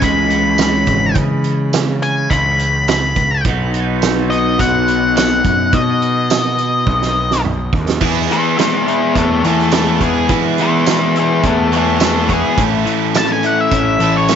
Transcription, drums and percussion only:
0.01 kick, closed hi-hat
0.30 closed hi-hat
0.58 snare, closed hi-hat, tambourine
0.87 kick, closed hi-hat
1.15 kick, closed hi-hat
1.44 closed hi-hat
1.73 snare, closed hi-hat, tambourine
2.02 closed hi-hat
2.31 kick, closed hi-hat
2.59 closed hi-hat
2.88 snare, closed hi-hat, tambourine
3.16 kick, closed hi-hat
3.45 kick, closed hi-hat
3.74 closed hi-hat
4.02 snare, closed hi-hat, tambourine
4.32 closed hi-hat
4.59 kick, closed hi-hat
4.88 closed hi-hat
5.17 snare, closed hi-hat, tambourine
5.45 kick, closed hi-hat
5.73 kick, closed hi-hat
6.02 closed hi-hat
6.30 snare, closed hi-hat, tambourine
6.58 closed hi-hat
6.87 kick
7.02 snare
7.31 snare
7.45 mid tom
7.73 kick
7.89 snare
8.01 kick, crash
8.31 closed hi-hat
8.59 snare, closed hi-hat, tambourine
8.88 closed hi-hat
9.15 kick, closed hi-hat
9.44 closed hi-hat
9.59 snare
9.72 snare, closed hi-hat, tambourine
10.01 kick, closed hi-hat
10.29 kick, closed hi-hat
10.58 closed hi-hat
10.86 snare, closed hi-hat, tambourine
11.16 closed hi-hat
11.43 kick, closed hi-hat
11.73 closed hi-hat
12.00 snare, closed hi-hat, tambourine
12.29 kick, closed hi-hat
12.58 kick, closed hi-hat
12.87 closed hi-hat
13.15 snare, closed hi-hat, tambourine
13.43 closed hi-hat
13.71 kick, closed hi-hat
14.00 closed hi-hat
14.28 snare, closed hi-hat, tambourine

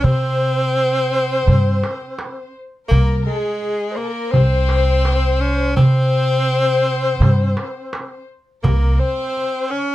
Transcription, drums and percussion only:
0.04 darbuka dum
0.22 darbuka ka
0.58 darbuka ka
0.76 darbuka ka
1.11 darbuka ka
1.47 darbuka dum
1.83 darbuka tek
2.01 darbuka ka
2.19 darbuka tek
2.91 darbuka dum
3.09 darbuka ka
3.44 darbuka ka
3.62 darbuka ka
3.98 darbuka ka
4.34 darbuka dum
4.69 darbuka tek
5.05 darbuka tek
5.77 darbuka dum
6.32 darbuka ka
6.50 darbuka ka
6.86 darbuka ka
7.22 darbuka dum
7.40 darbuka ka
7.57 darbuka tek
7.93 darbuka tek
8.64 darbuka dum
8.84 darbuka ka
9.18 darbuka ka
9.37 darbuka ka
9.72 darbuka ka

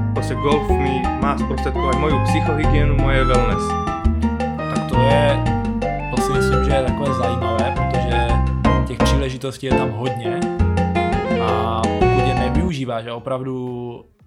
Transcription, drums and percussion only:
0.16 high conga, low agogo
0.34 high conga
0.51 high conga, low agogo
0.69 high conga
0.86 high conga, low agogo
1.04 high conga, low agogo
1.22 high conga
1.39 high conga, low agogo
1.57 high conga, low agogo
1.75 high conga
1.93 high conga, low agogo
2.11 high conga
2.28 high conga, low conga, low agogo
2.46 high conga, low agogo
2.64 high conga, low timbale, low agogo
2.99 high conga, low agogo
3.17 high conga
3.34 high conga, low agogo
3.53 high conga
3.70 high conga, low agogo
3.87 high conga, low agogo
4.05 high conga
4.22 high conga, low agogo
4.40 cowbell, high conga, low agogo
4.58 high conga
4.75 cowbell, high conga, low agogo
4.93 cowbell, high conga
5.10 cowbell, high conga, low conga, low agogo
5.29 cowbell, high conga, low agogo
5.46 cowbell, high conga, low agogo
5.65 cowbell, high conga
5.82 cowbell, high conga, low agogo
6.00 high conga
6.17 cowbell, high conga, low agogo
6.35 cowbell, high conga
6.52 cowbell, high conga, low agogo
6.70 high conga, low agogo
6.88 cowbell, high conga
7.06 cowbell, high conga, low agogo
7.23 cowbell, high conga, low agogo
7.41 high conga
7.59 cowbell, high conga, low agogo
7.76 cowbell, high conga
7.94 cowbell, high conga, low conga, low agogo
8.11 cowbell, high conga, low agogo
8.29 cowbell, high conga, low agogo
8.47 cowbell
8.64 cowbell, high conga, high timbale
9.00 cowbell, high conga, high timbale
9.71 cowbell, high conga, high timbale
10.06 cowbell, high conga, low agogo
10.24 high conga
10.42 cowbell, high conga, low agogo
10.60 cowbell, high conga
10.77 cowbell, high conga, low conga, low agogo
10.95 cowbell, high conga, low conga, low agogo
11.12 cowbell, low timbale, low agogo
11.30 cowbell, high conga
11.48 cowbell, high conga, low agogo
11.66 high conga
11.83 cowbell, high conga, low agogo
12.01 cowbell, high conga
12.19 cowbell, high conga, low agogo
12.37 high conga, low agogo
12.55 cowbell, high conga, low timbale

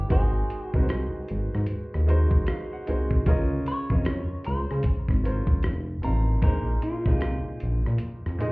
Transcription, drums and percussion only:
0.10 kick, closed hi-hat
0.50 closed hi-hat
0.74 kick
0.89 cross-stick, closed hi-hat
1.28 closed hi-hat
1.55 cross-stick
1.66 closed hi-hat
1.94 cross-stick
2.09 closed hi-hat
2.31 kick
2.47 cross-stick, closed hi-hat
2.87 closed hi-hat
3.11 kick
3.26 kick, closed hi-hat
3.66 closed hi-hat
3.90 kick
4.05 cross-stick, closed hi-hat
4.44 closed hi-hat
4.71 cross-stick
4.83 kick, closed hi-hat
5.08 kick, cross-stick
5.25 closed hi-hat
5.47 kick
5.63 cross-stick, closed hi-hat
6.03 closed hi-hat
6.42 kick, closed hi-hat
6.82 closed hi-hat
7.06 kick, cross-stick
7.21 cross-stick, closed hi-hat
7.60 closed hi-hat
7.86 cross-stick
7.98 closed hi-hat
8.26 cross-stick
8.40 closed hi-hat

